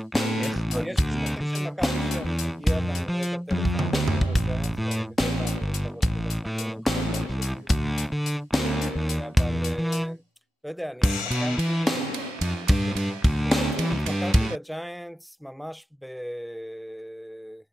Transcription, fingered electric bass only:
0.14 0.49 A2 medium
0.56 0.80 A1 medium
0.98 1.33 D2 medium
1.40 1.64 D3 medium
1.82 2.17 D2 medium
2.24 2.48 E2 medium
2.66 3.01 F2 medium
3.08 3.32 F3 medium
3.52 3.86 F2 medium
3.93 4.16 D2 medium
4.35 4.69 A1 medium
4.78 5.00 A2 medium
5.20 5.54 A1 medium
5.61 5.84 G1 medium
6.03 6.37 A1 medium
6.46 6.68 A2 medium
6.87 7.21 A1 medium
7.29 7.52 C2 medium
7.70 8.04 D2 medium
8.12 8.35 D3 medium
8.53 8.87 D2 medium
8.95 9.18 D#2 medium
9.37 9.71 E2 medium
9.78 10.01 E3 medium
11.03 11.15 G2 loud
11.30 11.53 B2 medium
11.58 11.81 E3 loud
12.41 12.53 F2 medium
12.69 12.92 G2 loud
12.95 13.07 G2 medium
13.24 13.69 D2 loud
13.79 13.93 E3 medium
13.92 14.03 D2 medium
14.06 14.29 G2 medium
14.34 14.46 A2 loud

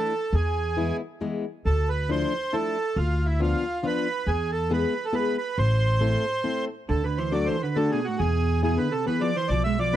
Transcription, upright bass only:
0.33 0.90 E2 loud
1.65 2.23 D2 medium
2.96 3.53 D2 medium
4.27 4.83 E2 medium
5.58 6.15 A1 loud
6.89 7.46 D2 medium
8.20 8.76 E2 medium
9.50 9.96 B1 medium

